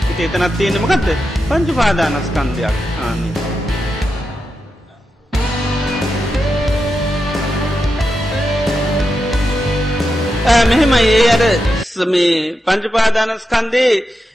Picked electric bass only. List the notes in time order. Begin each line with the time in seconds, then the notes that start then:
0.02 A1
0.35 A1
0.69 A1
1.02 C#2
1.36 C#2
1.69 A1
2.02 A1
2.69 A1
3.02 A1
3.36 A1
3.68 A1
5.35 G1
6.01 G1
6.34 G1
6.68 G1
7.01 G1
7.35 G1
8.01 G1
8.34 G1
8.66 G1
9.33 G1
9.66 G1
9.99 E2
10.33 A1
10.65 A1
11.31 A1
11.65 A1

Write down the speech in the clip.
ඉති එතනත් තියෙනමකක්ද පංචුපාදානස්කන්ධයක් ආන්නේක. මෙහෙමයි. ඒ අර මේ පංචුපාදානස්කන්දේ